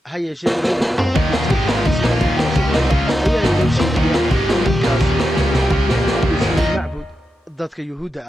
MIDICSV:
0, 0, Header, 1, 5, 480
1, 0, Start_track
1, 0, Key_signature, -3, "major"
1, 0, Tempo, 349854
1, 1582, Time_signature, 4, 2, 24, 8
1, 11345, End_track
2, 0, Start_track
2, 0, Title_t, "Lead electric guitar"
2, 0, Program_c, 0, 29
2, 1355, Note_on_c, 0, 60, 77
2, 1358, Note_on_c, 0, 72, 82
2, 1572, Note_off_c, 0, 72, 0
2, 1574, Note_off_c, 0, 60, 0
2, 1586, Note_on_c, 0, 75, 104
2, 1601, Note_on_c, 0, 63, 82
2, 1816, Note_off_c, 0, 63, 0
2, 1818, Note_on_c, 0, 77, 107
2, 1832, Note_off_c, 0, 75, 0
2, 1838, Note_on_c, 0, 65, 79
2, 2055, Note_off_c, 0, 65, 0
2, 2066, Note_off_c, 0, 77, 0
2, 2071, Note_on_c, 0, 79, 103
2, 2080, Note_on_c, 0, 67, 83
2, 2296, Note_off_c, 0, 67, 0
2, 2298, Note_off_c, 0, 79, 0
2, 2298, Note_on_c, 0, 77, 97
2, 2322, Note_on_c, 0, 65, 75
2, 2538, Note_off_c, 0, 65, 0
2, 2549, Note_off_c, 0, 77, 0
2, 2550, Note_on_c, 0, 75, 93
2, 2565, Note_on_c, 0, 63, 78
2, 2891, Note_off_c, 0, 63, 0
2, 2901, Note_on_c, 0, 77, 103
2, 2919, Note_off_c, 0, 75, 0
2, 2923, Note_on_c, 0, 65, 87
2, 3251, Note_off_c, 0, 65, 0
2, 3252, Note_off_c, 0, 77, 0
2, 3257, Note_on_c, 0, 79, 111
2, 3279, Note_on_c, 0, 67, 90
2, 3708, Note_off_c, 0, 79, 0
2, 3720, Note_off_c, 0, 67, 0
2, 3749, Note_on_c, 0, 75, 101
2, 3772, Note_on_c, 0, 63, 80
2, 3972, Note_off_c, 0, 75, 0
2, 3982, Note_on_c, 0, 77, 97
2, 3984, Note_off_c, 0, 63, 0
2, 3996, Note_on_c, 0, 65, 74
2, 4215, Note_off_c, 0, 65, 0
2, 4216, Note_off_c, 0, 77, 0
2, 4216, Note_on_c, 0, 75, 100
2, 4241, Note_on_c, 0, 63, 78
2, 4904, Note_off_c, 0, 63, 0
2, 4942, Note_off_c, 0, 75, 0
2, 5174, Note_on_c, 0, 72, 87
2, 5206, Note_on_c, 0, 60, 69
2, 5407, Note_on_c, 0, 75, 102
2, 5420, Note_off_c, 0, 60, 0
2, 5428, Note_off_c, 0, 72, 0
2, 5436, Note_on_c, 0, 63, 77
2, 5655, Note_off_c, 0, 63, 0
2, 5657, Note_off_c, 0, 75, 0
2, 5657, Note_on_c, 0, 77, 98
2, 5692, Note_on_c, 0, 65, 79
2, 5898, Note_off_c, 0, 77, 0
2, 5898, Note_on_c, 0, 79, 105
2, 5903, Note_off_c, 0, 65, 0
2, 5924, Note_on_c, 0, 67, 80
2, 6138, Note_off_c, 0, 67, 0
2, 6138, Note_off_c, 0, 79, 0
2, 6138, Note_on_c, 0, 77, 88
2, 6166, Note_on_c, 0, 65, 75
2, 6375, Note_off_c, 0, 77, 0
2, 6375, Note_on_c, 0, 79, 92
2, 6380, Note_off_c, 0, 65, 0
2, 6398, Note_on_c, 0, 67, 78
2, 8732, Note_off_c, 0, 67, 0
2, 8775, Note_off_c, 0, 79, 0
2, 9018, Note_on_c, 0, 75, 88
2, 9241, Note_off_c, 0, 75, 0
2, 11345, End_track
3, 0, Start_track
3, 0, Title_t, "Distorted electric guitar"
3, 0, Program_c, 1, 30
3, 1580, Note_on_c, 1, 39, 98
3, 1588, Note_on_c, 1, 46, 97
3, 1591, Note_on_c, 1, 51, 89
3, 2055, Note_off_c, 1, 39, 0
3, 2056, Note_off_c, 1, 51, 0
3, 2060, Note_off_c, 1, 46, 0
3, 2068, Note_on_c, 1, 44, 87
3, 2073, Note_on_c, 1, 51, 108
3, 2080, Note_on_c, 1, 56, 119
3, 2540, Note_off_c, 1, 44, 0
3, 2542, Note_off_c, 1, 51, 0
3, 2546, Note_off_c, 1, 56, 0
3, 2552, Note_on_c, 1, 39, 67
3, 2557, Note_on_c, 1, 46, 76
3, 2741, Note_off_c, 1, 39, 0
3, 2743, Note_off_c, 1, 46, 0
3, 2782, Note_on_c, 1, 46, 101
3, 2792, Note_on_c, 1, 53, 105
3, 2793, Note_on_c, 1, 58, 110
3, 3017, Note_off_c, 1, 46, 0
3, 3022, Note_off_c, 1, 53, 0
3, 3023, Note_off_c, 1, 58, 0
3, 3024, Note_on_c, 1, 39, 92
3, 3033, Note_on_c, 1, 46, 106
3, 3039, Note_on_c, 1, 51, 112
3, 3499, Note_off_c, 1, 39, 0
3, 3502, Note_off_c, 1, 46, 0
3, 3506, Note_off_c, 1, 51, 0
3, 3508, Note_on_c, 1, 49, 92
3, 3513, Note_on_c, 1, 56, 87
3, 3518, Note_on_c, 1, 61, 101
3, 3733, Note_off_c, 1, 49, 0
3, 3739, Note_on_c, 1, 48, 89
3, 3740, Note_off_c, 1, 56, 0
3, 3743, Note_off_c, 1, 61, 0
3, 3746, Note_on_c, 1, 55, 88
3, 3749, Note_on_c, 1, 60, 100
3, 3976, Note_off_c, 1, 48, 0
3, 3979, Note_off_c, 1, 55, 0
3, 3981, Note_off_c, 1, 60, 0
3, 3987, Note_on_c, 1, 49, 100
3, 3989, Note_on_c, 1, 56, 111
3, 3996, Note_on_c, 1, 61, 113
3, 4220, Note_off_c, 1, 49, 0
3, 4221, Note_off_c, 1, 56, 0
3, 4224, Note_off_c, 1, 61, 0
3, 4701, Note_on_c, 1, 43, 101
3, 4704, Note_on_c, 1, 50, 97
3, 4712, Note_on_c, 1, 55, 108
3, 4934, Note_off_c, 1, 43, 0
3, 4939, Note_off_c, 1, 50, 0
3, 4940, Note_on_c, 1, 39, 69
3, 4942, Note_off_c, 1, 55, 0
3, 4949, Note_on_c, 1, 46, 81
3, 5135, Note_off_c, 1, 39, 0
3, 5140, Note_off_c, 1, 46, 0
3, 5185, Note_on_c, 1, 39, 58
3, 5193, Note_on_c, 1, 46, 71
3, 5378, Note_off_c, 1, 39, 0
3, 5382, Note_off_c, 1, 46, 0
3, 5424, Note_on_c, 1, 39, 98
3, 5432, Note_on_c, 1, 46, 96
3, 5437, Note_on_c, 1, 51, 104
3, 5893, Note_off_c, 1, 51, 0
3, 5898, Note_off_c, 1, 39, 0
3, 5899, Note_off_c, 1, 46, 0
3, 5904, Note_on_c, 1, 44, 87
3, 5910, Note_on_c, 1, 51, 108
3, 5915, Note_on_c, 1, 56, 112
3, 6377, Note_off_c, 1, 44, 0
3, 6380, Note_off_c, 1, 51, 0
3, 6383, Note_off_c, 1, 56, 0
3, 6389, Note_on_c, 1, 39, 72
3, 6392, Note_on_c, 1, 46, 74
3, 6579, Note_off_c, 1, 39, 0
3, 6581, Note_off_c, 1, 46, 0
3, 6615, Note_on_c, 1, 46, 95
3, 6620, Note_on_c, 1, 53, 98
3, 6626, Note_on_c, 1, 58, 106
3, 6847, Note_off_c, 1, 46, 0
3, 6855, Note_off_c, 1, 53, 0
3, 6857, Note_on_c, 1, 39, 98
3, 6858, Note_off_c, 1, 58, 0
3, 6863, Note_on_c, 1, 46, 105
3, 6867, Note_on_c, 1, 51, 106
3, 7326, Note_off_c, 1, 46, 0
3, 7332, Note_off_c, 1, 39, 0
3, 7332, Note_on_c, 1, 49, 82
3, 7337, Note_off_c, 1, 51, 0
3, 7342, Note_on_c, 1, 56, 96
3, 7345, Note_on_c, 1, 61, 113
3, 7563, Note_off_c, 1, 49, 0
3, 7569, Note_on_c, 1, 48, 89
3, 7575, Note_off_c, 1, 56, 0
3, 7577, Note_off_c, 1, 61, 0
3, 7581, Note_on_c, 1, 55, 88
3, 7587, Note_on_c, 1, 60, 91
3, 7808, Note_off_c, 1, 48, 0
3, 7814, Note_off_c, 1, 55, 0
3, 7816, Note_on_c, 1, 49, 98
3, 7817, Note_off_c, 1, 60, 0
3, 7822, Note_on_c, 1, 56, 105
3, 7824, Note_on_c, 1, 61, 103
3, 8051, Note_off_c, 1, 49, 0
3, 8054, Note_off_c, 1, 56, 0
3, 8056, Note_off_c, 1, 61, 0
3, 8063, Note_on_c, 1, 46, 79
3, 8072, Note_on_c, 1, 53, 90
3, 8075, Note_on_c, 1, 58, 93
3, 8531, Note_off_c, 1, 46, 0
3, 8539, Note_off_c, 1, 53, 0
3, 8540, Note_off_c, 1, 58, 0
3, 8541, Note_on_c, 1, 39, 95
3, 8547, Note_on_c, 1, 46, 113
3, 8554, Note_on_c, 1, 51, 104
3, 8767, Note_off_c, 1, 51, 0
3, 8771, Note_off_c, 1, 46, 0
3, 8773, Note_off_c, 1, 39, 0
3, 8776, Note_on_c, 1, 44, 93
3, 8783, Note_on_c, 1, 51, 91
3, 8788, Note_on_c, 1, 56, 103
3, 9010, Note_off_c, 1, 44, 0
3, 9010, Note_on_c, 1, 39, 90
3, 9014, Note_off_c, 1, 51, 0
3, 9016, Note_off_c, 1, 56, 0
3, 9024, Note_on_c, 1, 46, 88
3, 9030, Note_on_c, 1, 51, 101
3, 9206, Note_off_c, 1, 39, 0
3, 9214, Note_off_c, 1, 46, 0
3, 9216, Note_off_c, 1, 51, 0
3, 11345, End_track
4, 0, Start_track
4, 0, Title_t, "Double bass"
4, 0, Program_c, 2, 43
4, 1584, Note_on_c, 2, 39, 93
4, 2031, Note_off_c, 2, 39, 0
4, 2061, Note_on_c, 2, 32, 101
4, 2510, Note_off_c, 2, 32, 0
4, 2546, Note_on_c, 2, 39, 80
4, 2769, Note_off_c, 2, 39, 0
4, 2790, Note_on_c, 2, 34, 100
4, 3011, Note_off_c, 2, 34, 0
4, 3026, Note_on_c, 2, 39, 97
4, 3473, Note_off_c, 2, 39, 0
4, 3509, Note_on_c, 2, 37, 96
4, 3732, Note_off_c, 2, 37, 0
4, 3766, Note_on_c, 2, 36, 100
4, 3975, Note_off_c, 2, 36, 0
4, 3983, Note_on_c, 2, 37, 97
4, 4208, Note_off_c, 2, 37, 0
4, 4707, Note_on_c, 2, 31, 96
4, 4930, Note_off_c, 2, 31, 0
4, 4954, Note_on_c, 2, 39, 80
4, 5174, Note_off_c, 2, 39, 0
4, 5202, Note_on_c, 2, 39, 78
4, 5418, Note_off_c, 2, 39, 0
4, 5436, Note_on_c, 2, 39, 96
4, 5878, Note_off_c, 2, 39, 0
4, 5916, Note_on_c, 2, 32, 99
4, 6357, Note_off_c, 2, 32, 0
4, 6388, Note_on_c, 2, 39, 85
4, 6610, Note_off_c, 2, 39, 0
4, 6642, Note_on_c, 2, 34, 97
4, 6857, Note_off_c, 2, 34, 0
4, 6872, Note_on_c, 2, 39, 90
4, 7314, Note_off_c, 2, 39, 0
4, 7358, Note_on_c, 2, 37, 90
4, 7574, Note_off_c, 2, 37, 0
4, 7596, Note_on_c, 2, 36, 99
4, 7813, Note_off_c, 2, 36, 0
4, 7830, Note_on_c, 2, 37, 102
4, 8049, Note_off_c, 2, 37, 0
4, 8068, Note_on_c, 2, 34, 102
4, 8511, Note_off_c, 2, 34, 0
4, 8544, Note_on_c, 2, 39, 100
4, 8765, Note_off_c, 2, 39, 0
4, 8771, Note_on_c, 2, 32, 94
4, 8998, Note_off_c, 2, 32, 0
4, 9016, Note_on_c, 2, 39, 84
4, 9240, Note_off_c, 2, 39, 0
4, 11345, End_track
5, 0, Start_track
5, 0, Title_t, "Drums"
5, 628, Note_on_c, 9, 38, 71
5, 765, Note_off_c, 9, 38, 0
5, 874, Note_on_c, 9, 38, 77
5, 1011, Note_off_c, 9, 38, 0
5, 1107, Note_on_c, 9, 38, 92
5, 1245, Note_off_c, 9, 38, 0
5, 1342, Note_on_c, 9, 45, 97
5, 1479, Note_off_c, 9, 45, 0
5, 1587, Note_on_c, 9, 49, 60
5, 1588, Note_on_c, 9, 36, 110
5, 1724, Note_off_c, 9, 49, 0
5, 1725, Note_off_c, 9, 36, 0
5, 1828, Note_on_c, 9, 38, 118
5, 1965, Note_off_c, 9, 38, 0
5, 2057, Note_on_c, 9, 49, 67
5, 2066, Note_on_c, 9, 36, 112
5, 2195, Note_off_c, 9, 49, 0
5, 2203, Note_off_c, 9, 36, 0
5, 2312, Note_on_c, 9, 38, 116
5, 2449, Note_off_c, 9, 38, 0
5, 2542, Note_on_c, 9, 49, 63
5, 2549, Note_on_c, 9, 36, 91
5, 2680, Note_off_c, 9, 49, 0
5, 2686, Note_off_c, 9, 36, 0
5, 2794, Note_on_c, 9, 38, 106
5, 2931, Note_off_c, 9, 38, 0
5, 3029, Note_on_c, 9, 49, 69
5, 3031, Note_on_c, 9, 36, 106
5, 3166, Note_off_c, 9, 49, 0
5, 3168, Note_off_c, 9, 36, 0
5, 3276, Note_on_c, 9, 38, 116
5, 3414, Note_off_c, 9, 38, 0
5, 3505, Note_on_c, 9, 49, 63
5, 3510, Note_on_c, 9, 36, 110
5, 3642, Note_off_c, 9, 49, 0
5, 3647, Note_off_c, 9, 36, 0
5, 3757, Note_on_c, 9, 38, 123
5, 3894, Note_off_c, 9, 38, 0
5, 3982, Note_on_c, 9, 49, 67
5, 3990, Note_on_c, 9, 36, 110
5, 4119, Note_off_c, 9, 49, 0
5, 4127, Note_off_c, 9, 36, 0
5, 4236, Note_on_c, 9, 38, 107
5, 4374, Note_off_c, 9, 38, 0
5, 4464, Note_on_c, 9, 49, 61
5, 4472, Note_on_c, 9, 36, 107
5, 4601, Note_off_c, 9, 49, 0
5, 4609, Note_off_c, 9, 36, 0
5, 4727, Note_on_c, 9, 38, 106
5, 4864, Note_off_c, 9, 38, 0
5, 4953, Note_on_c, 9, 49, 62
5, 5090, Note_off_c, 9, 49, 0
5, 5206, Note_on_c, 9, 38, 117
5, 5344, Note_off_c, 9, 38, 0
5, 5433, Note_on_c, 9, 49, 61
5, 5436, Note_on_c, 9, 36, 104
5, 5570, Note_off_c, 9, 49, 0
5, 5573, Note_off_c, 9, 36, 0
5, 5680, Note_on_c, 9, 38, 118
5, 5817, Note_off_c, 9, 38, 0
5, 5911, Note_on_c, 9, 49, 63
5, 5912, Note_on_c, 9, 36, 104
5, 6049, Note_off_c, 9, 36, 0
5, 6049, Note_off_c, 9, 49, 0
5, 6162, Note_on_c, 9, 38, 101
5, 6299, Note_off_c, 9, 38, 0
5, 6387, Note_on_c, 9, 49, 65
5, 6391, Note_on_c, 9, 36, 91
5, 6524, Note_off_c, 9, 49, 0
5, 6528, Note_off_c, 9, 36, 0
5, 6632, Note_on_c, 9, 38, 113
5, 6769, Note_off_c, 9, 38, 0
5, 6869, Note_on_c, 9, 49, 67
5, 6870, Note_on_c, 9, 36, 108
5, 7006, Note_off_c, 9, 49, 0
5, 7007, Note_off_c, 9, 36, 0
5, 7126, Note_on_c, 9, 38, 114
5, 7263, Note_off_c, 9, 38, 0
5, 7359, Note_on_c, 9, 38, 68
5, 7496, Note_off_c, 9, 38, 0
5, 7602, Note_on_c, 9, 38, 67
5, 7739, Note_off_c, 9, 38, 0
5, 7828, Note_on_c, 9, 36, 115
5, 7966, Note_off_c, 9, 36, 0
5, 8086, Note_on_c, 9, 38, 71
5, 8223, Note_off_c, 9, 38, 0
5, 8330, Note_on_c, 9, 38, 89
5, 8467, Note_off_c, 9, 38, 0
5, 8543, Note_on_c, 9, 36, 103
5, 8680, Note_off_c, 9, 36, 0
5, 8794, Note_on_c, 9, 38, 104
5, 8932, Note_off_c, 9, 38, 0
5, 9020, Note_on_c, 9, 36, 104
5, 9023, Note_on_c, 9, 57, 90
5, 9157, Note_off_c, 9, 36, 0
5, 9160, Note_off_c, 9, 57, 0
5, 11345, End_track
0, 0, End_of_file